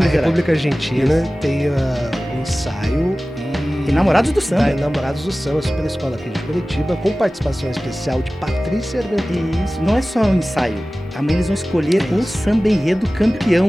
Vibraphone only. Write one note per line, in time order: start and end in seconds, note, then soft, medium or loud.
0.02 0.36 C5 medium
0.02 0.35 D#5 loud
0.55 0.71 D5 medium
0.55 0.71 F5 medium
1.07 1.41 D#5 medium
1.07 1.40 G5 medium
1.42 1.59 C5 medium
1.42 1.59 D#5 medium
1.95 2.12 C5 medium
1.95 2.12 D#5 medium
2.14 2.63 C5 medium
2.14 2.63 F5 medium
2.83 3.17 C5 medium
2.83 3.16 D#5 loud
3.37 3.54 D5 medium
3.37 3.53 F5 medium
3.90 4.23 D#5 medium
3.90 4.23 G5 medium
4.60 5.10 C5 medium
4.60 5.09 D#5 medium
5.66 5.99 C5 medium
5.66 5.99 D#5 loud
6.19 6.36 D5 medium
6.19 6.35 F5 medium
6.72 7.06 D#5 medium
6.72 7.05 G5 medium
7.07 7.24 C5 medium
7.07 7.23 D#5 medium
7.60 7.76 C5 medium
7.60 7.76 D#5 medium
7.77 8.27 C5 medium
7.77 8.26 F5 medium
8.47 8.81 C5 medium
8.47 8.80 D#5 loud
9.00 9.18 D5 medium
9.00 9.17 F5 medium
9.54 9.87 D#5 medium
9.54 9.87 G5 medium
10.24 10.74 C5 medium
10.24 10.74 D#5 medium
11.30 11.64 C5 medium
11.30 11.63 D#5 loud
11.83 12.00 D5 medium
11.83 11.99 F5 medium
12.36 12.70 D#5 medium
12.36 12.69 G5 medium
12.71 12.88 C5 medium
12.71 12.88 D#5 medium
13.24 13.41 C5 medium
13.24 13.41 D#5 medium
13.42 13.66 C5 medium
13.42 13.66 F5 medium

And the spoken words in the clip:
Na Literário. República Argentina tem ah, o ensaio e. Tem Namorados do Samba. Da Namorados do Samba, super escola aqui de Curitiba, com participação especial de Patrícia Armentan. Isso, não é só um ensaio. Amanhã eles vão escolher É o isso. samba enredo campeão,